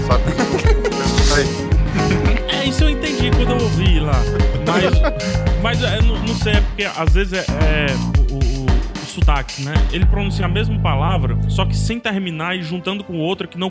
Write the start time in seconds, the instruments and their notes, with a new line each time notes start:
Already playing: string section G#3 C#4 D#4 A#4
0.11 synth arpeggio sound F3, vibraphone C5, kick, snare, closed hi-hat, cabasa
0.25 synth arpeggio sound F4, low conga, cabasa
0.37 tine electric piano F3 A#3 C#4 G#4, synth arpeggio sound F3, vibraphone A#4, snare, open hi-hat, cabasa
0.52 synth arpeggio sound A#3, closed hi-hat, high conga, cabasa
0.64 synth arpeggio sound F3, vibraphone G#4, kick, closed hi-hat, cabasa
0.79 synth arpeggio sound A#3, cabasa
0.90 tine electric piano F3 A#3 C#4 G#4, synth arpeggio sound F4, open hi-hat, cabasa
1.05 slap bass A#1, synth arpeggio sound F3, closed hi-hat, cabasa
1.18 synth arpeggio sound C#4, kick, snare, closed hi-hat, cabasa
1.32 slap bass G#1, synth arpeggio sound A#4, cabasa
1.44 synth arpeggio sound A#4, open hi-hat, high conga, cabasa
1.59 synth arpeggio sound C#4, closed hi-hat, high conga, cabasa
1.72 slap bass G#1, synth arpeggio sound F#3, string section F#4 C5, kick, closed hi-hat, cabasa
1.86 synth arpeggio sound C4, snare, cabasa
1.98 tine electric piano D#3 G#3 C4 F#4, synth arpeggio sound F#3, vibraphone G#4, open hi-hat, cabasa
2.12 slap bass F#1, synth arpeggio sound D#4, closed hi-hat, cabasa
2.25 synth arpeggio sound F#3, vibraphone C5, kick, snare, closed hi-hat, cabasa
2.39 synth arpeggio sound F#4, cabasa
2.51 tine electric piano D#3 G#3 C4 F#4, synth arpeggio sound F#3, open hi-hat, cabasa
2.66 synth arpeggio sound C4, closed hi-hat, high conga, cabasa
2.79 synth arpeggio sound F#3, vibraphone A#4, kick, closed hi-hat, cabasa
2.93 synth arpeggio sound C4, cabasa
3.06 synth arpeggio sound F#3, vibraphone G#4, open hi-hat, cabasa
3.19 slap bass G#1, synth arpeggio sound D#4, closed hi-hat, cabasa
3.32 synth arpeggio sound F#3, kick, snare, closed hi-hat, cabasa
3.46 tine electric piano D#3 G#3 C4 F#4, synth arpeggio sound F#4, cabasa
3.59 synth arpeggio sound F#3, open hi-hat, high conga, cabasa
3.73 synth arpeggio sound C4, closed hi-hat, high conga, cabasa
3.86 string section G#4, kick, closed hi-hat, cabasa
4.00 cabasa
4.13 vibraphone G#4, kick, open hi-hat, cabasa
4.27 slap bass F#1, closed hi-hat, cabasa
4.39 vibraphone C5, kick, snare, closed hi-hat, cabasa
4.54 low conga, cabasa
4.66 snare, open hi-hat, cabasa
4.80 closed hi-hat, high conga, cabasa
4.93 vibraphone D#5, kick, closed hi-hat, cabasa
5.06 cabasa
5.20 vibraphone C5, open hi-hat, cabasa
5.34 slap bass G#1, closed hi-hat, cabasa
5.47 kick, snare, closed hi-hat, cabasa
5.61 cabasa
5.74 open hi-hat, high conga, cabasa
5.88 closed hi-hat, high conga, cabasa
6.00 slap bass A#1, kick, closed hi-hat
6.15 snare
6.27 open hi-hat
6.41 slap bass G#1, closed hi-hat
6.54 kick, snare, closed hi-hat
6.80 open hi-hat
6.94 closed hi-hat
7.07 kick, closed hi-hat
7.34 open hi-hat
7.48 slap bass A#1, closed hi-hat
7.61 kick, snare, closed hi-hat
7.88 open hi-hat
8.02 closed hi-hat
8.15 kick, closed hi-hat
8.29 closed hi-hat
8.41 kick, open hi-hat
8.55 closed hi-hat
8.68 kick, snare, closed hi-hat
8.82 closed hi-hat
8.95 snare, open hi-hat
9.09 closed hi-hat
9.22 kick, closed hi-hat
9.36 closed hi-hat
9.49 open hi-hat
9.63 closed hi-hat
9.75 kick, snare, closed hi-hat
9.90 closed hi-hat
10.02 slap bass G#1, kick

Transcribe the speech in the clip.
Sabe? Isso não tem como eu. É, isso eu entendi quando eu ouvi lá. Mas. mas é, não, não sei, é porque às vezes é. é o, o, o, o sotaques, né? Ele pronuncia a mesma palavra, só que sem terminar e juntando com outra que não